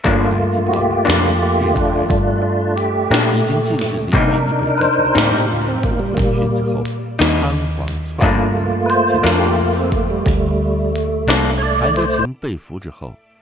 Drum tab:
HH |x-xx-xx-xx-x|x-xx-xx-xx-x|x-xx-xx-xx-x|
SD |---o-----o-o|---o--o--o--|---o--o--o--|
BD |o----oo-----|o----oo-----|o----oo-----|